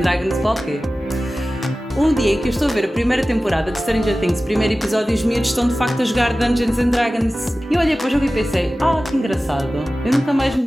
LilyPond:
<<
  \new Staff \with { instrumentName = "Tine electric piano" } { \time 4/4 \key c \major \tempo 4 = 113 << { r1 | r4. c'''8 a''8 g''8 f''8 e''8 | r1 | r1 |
r1 | } \\ { <c' e' g' c''>8 <c' e' g' c''>8. r16 <c' e' g' c''>4. r4 | <d' f' a' c''>8 r16 <d' f' a' c''>8. r16 <d' f' a' c''>4. r8. | <c' e' g' c''>8 <c' e' g' c''>8. r16 <c' e' g' c''>4. r4 | <b d' g' b'>8 r16 <b d' g' b'>8. r16 <b d' g' b'>4. r8. |
<c' e' g' c''>8 <c' e' g' c''>8. r16 <c' e' g' c''>4. r4 | } >> }
  \new Staff \with { instrumentName = "Ambient pad" } { \time 4/4 \key c \major <c g e'>1 | <f d' a'>1 | <c g e'>1 | <d' b'>1 |
<c e'>1 | }
  \new Staff \with { instrumentName = "FM bass" } { \clef bass \time 4/4 \key c \major c,8 c,8. r16 d,8 c,8 c,8 c16 r16 c,16 c,16 | f,,8 f,,8. r16 g,,8. r16 f,,8. f,,16 g,,8 | c,8 c,8. r16 d,8 c,8 c,8 c16 r16 c,16 d,16 | g,,8 g,,8. r16 a,,8. r16 g,,8 r16 g,,16 f,,16 g,,16 |
c,8 c,8. r16 d,8 c,8 c,8 c16 r16 c,16 c,16 | }
  \new DrumStaff \with { instrumentName = "Drums" } \drummode { \time 4/4 <hh bd>8 hh16 bd16 <hc hh>8 <hh bd>8 hh8 hh8 <hc hh>8 hho8 | hh8 hh16 bd16 <hc hh>8 <hh bd>8 <hh bd>8 <hh bd>8 <hc hh>8 hho8 | <hh bd>8 hh16 bd16 <hc hh>8 <hh bd>8 hh8 hh8 <hc hh>8 hho8 | hh8 hh16 bd16 <hc hh>8 <hh bd>8 <hh bd>8 <hh bd>8 <hc hh>8 hho8 |
<hh bd>8 hh16 bd16 <hc hh>8 <hh bd>8 hh8 hh8 <hc hh>8 hho8 | }
>>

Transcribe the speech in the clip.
Dragons qualquer um dia em que eu estou a ver a primeira temporada de Stranger Things, primeiro episódio, os miúdos estão de facto a jogar Dungeons and Dragons. E eu olhei para o jogo e pensei: ah, que engraçado. Eu nunca mais me